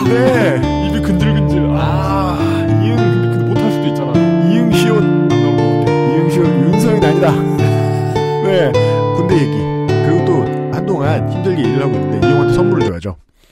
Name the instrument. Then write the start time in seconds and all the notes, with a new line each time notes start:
steel-string acoustic guitar
Already playing: C3 C4
0.05 B2 F#4
0.34 C3 E4
0.63 D2 D4
1.21 D3
1.50 D3
1.79 A2 D3
2.09 D3
2.39 G2 E4
2.68 A2
2.97 A#2 F4
3.56 D3 D4
4.14 F3 E4
4.72 D3 F4
5.02 D4
5.30 A#2 F4
5.58 A4
5.86 D3 A#4
6.44 F3 D4
6.73 A4
7.02 D3 G4
7.58 A2 F#4
8.15 D3 A4
8.74 A2 B4
9.30 D3 A4
9.60 D4
9.88 A2 F#4
10.18 C4
10.46 D3
11.05 A2
11.35 D4
11.64 D3 F#4
11.93 C4
12.22 A#2 F4
12.53 C4
12.81 D3 A4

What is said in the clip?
네. 입이 근질근질. 아, 아, 이응, 근데, 근데 못할 수도 있잖아요. 이응 시옷, 안 나올 것 같아. 이응 시옷, 윤서인 아니다. 네. 군대 얘기. 그리고 또, 한동안 힘들게 일을 하고 있는데, 이용한테 선물을 줘야죠.